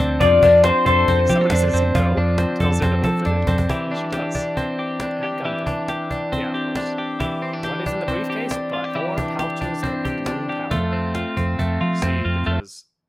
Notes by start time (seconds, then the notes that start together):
Already playing: F3 D4 A4
0.00 D2 C4
0.20 F2 F3 D5, cajon bass
0.43 F2 D4, cajon bass
0.64 C4 C5, cajon slap
0.85 F2 A4 C5, cajon bass, cajon slap
1.08 F2 C4, cajon bass
1.29 F3 G4, cajon bass
1.41 A4
1.50 F2 D4, cajon slap
1.73 F2 C4, cajon slap
1.95 F2 F3, cajon bass
2.17 F2 D4, cajon slap
2.38 C4, cajon slap
2.59 F2 A4, cajon bass, cajon slap
2.82 F2 C4, cajon bass
3.04 F3 A4, cajon bass
3.25 F2 D4, cajon slap
3.47 F2 C4, cajon bass
3.58 cajon bass
3.69 E3 G4, cajon bass
3.91 D4, cajon slap
4.12 G4, cajon slap
4.35 D4, cajon bass
4.57 C4, cajon bass
4.79 G4, cajon slap
5.00 D4, cajon slap
5.23 G4, cajon slap
5.45 E3 G4, cajon slap
5.66 D4, cajon bass
5.88 G4, cajon slap
6.11 D4, cajon bass
6.32 C4, cajon bass
6.54 G4, cajon slap
6.75 D4, cajon slap
6.98 G4, cajon slap
7.20 E3 G4, cajon bass
7.42 C4, cajon slap
7.53 D4
7.63 G4, cajon slap
7.86 D4, cajon bass
8.08 C4, cajon bass
8.30 G4, cajon slap
8.51 D4, cajon slap
8.73 F4, cajon slap
8.84 G4
8.95 E3 G4, cajon slap
9.17 D4, cajon bass
9.39 G4, cajon slap
9.61 D4, cajon bass, cajon slap
9.83 C4, cajon bass
10.05 G4, cajon bass
10.26 D4, cajon slap
10.49 G4, cajon slap
10.71 F2 A3 F4, cajon bass
10.93 C4, cajon slap
11.15 F4, cajon slap
11.37 F2 C4, cajon bass
11.59 F2 A3, cajon bass
11.81 F3 F4, cajon slap
12.02 F2 C4, cajon slap
12.25 F2 F4, cajon slap
12.46 F2 A3 F4, cajon slap